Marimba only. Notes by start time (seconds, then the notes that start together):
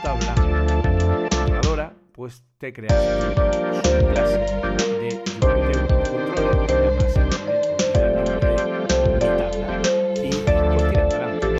2.90 D5
3.37 D5
3.84 C5
4.16 D5
4.79 A#4
5.42 C5
5.89 C5
6.37 A#4
6.69 C5
7.47 D5
7.79 C5
7.95 D5
8.42 D5
8.90 C5
9.21 D5
9.84 C5
10.47 D5
10.95 D5
11.42 G4